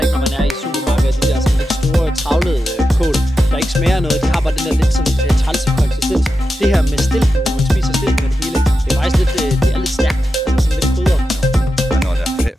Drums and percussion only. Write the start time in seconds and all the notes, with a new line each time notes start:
0.02 tambourine
0.26 open hi-hat, tambourine, percussion blips
0.50 finger snap, snare, tambourine
0.64 snare
0.74 open hi-hat, tambourine
0.87 closed hi-hat, open hi-hat
0.98 kick, tambourine, shekere
1.12 shekere
1.22 open hi-hat, high tom, tambourine, shekere
1.35 shekere
1.46 kick, snare, tambourine, shekere
1.59 snare
1.70 open hi-hat, tambourine, percussion blips, shekere
1.83 open hi-hat, high tom, shekere
1.94 kick, tambourine, shekere
2.18 open hi-hat, tambourine, shekere
2.31 shekere
2.42 finger snap, kick, snare, tambourine, shekere
2.55 snare
2.66 open hi-hat, tambourine, shekere
2.79 shekere
2.90 kick, tambourine, shekere
3.03 open hi-hat, shekere
3.14 open hi-hat, high tom, tambourine, shekere
3.26 shekere
3.37 kick, snare, tambourine, shekere
3.62 open hi-hat, tambourine, percussion blips, shekere
3.75 open hi-hat, high tom, shekere
3.86 kick, tambourine, shekere
3.99 high tom
4.10 open hi-hat, high tom, tambourine, percussion blips, shekere
4.23 shekere
4.34 finger snap, kick, snare, tambourine, shekere
4.47 snare
4.58 open hi-hat, tambourine, shekere
4.71 closed hi-hat, shekere
4.82 kick, tambourine, shekere
4.95 shekere
5.06 open hi-hat, high tom, tambourine, shekere
5.19 shekere
5.29 kick, snare, tambourine, shekere
5.43 snare
5.54 open hi-hat, tambourine, percussion blips, shekere
5.67 open hi-hat, high tom, shekere
5.77 kick, tambourine, shekere
6.02 open hi-hat, tambourine, shekere
6.16 shekere
6.26 finger snap, kick, snare, tambourine, shekere
6.39 snare
6.50 open hi-hat, tambourine, shekere
6.62 shekere
6.74 kick, tambourine, shekere
6.87 open hi-hat, shekere
6.98 open hi-hat, high tom, tambourine, shekere
7.11 shekere
7.21 kick, snare, tambourine, shekere
7.46 open hi-hat, tambourine, percussion blips, shekere
7.59 open hi-hat, high tom, shekere
7.70 kick, tambourine, shekere
7.83 high tom
7.94 open hi-hat, high tom, tambourine, percussion blips, shekere
8.07 shekere
8.18 finger snap, kick, snare, tambourine, shekere
8.31 snare, shekere
8.42 open hi-hat, tambourine, shekere
8.55 closed hi-hat, shekere
8.66 kick, tambourine, shekere
8.79 shekere
8.90 open hi-hat, high tom, tambourine, shekere
9.03 shekere
9.13 kick, snare, tambourine, shekere
9.27 snare
9.38 open hi-hat, tambourine, percussion blips, shekere
9.50 open hi-hat, high tom, shekere
9.62 kick, tambourine, shekere
9.86 open hi-hat, tambourine, shekere
9.99 shekere
10.10 finger snap, kick, snare, tambourine, shekere
10.23 snare
10.34 open hi-hat, tambourine, shekere
10.47 shekere
10.58 kick, tambourine, shekere
10.71 open hi-hat, shekere
10.82 open hi-hat, high tom, tambourine, shekere
10.95 shekere
11.06 kick, snare, tambourine, shekere
11.30 open hi-hat, tambourine, percussion blips, shekere
11.43 open hi-hat, high tom, shekere
11.53 kick, tambourine, shekere
11.67 high tom
11.78 open hi-hat, high tom, tambourine, percussion blips, shekere
11.91 shekere
12.02 finger snap, kick, snare, tambourine, shekere
12.14 snare
12.26 open hi-hat, tambourine, shekere
12.39 closed hi-hat, shekere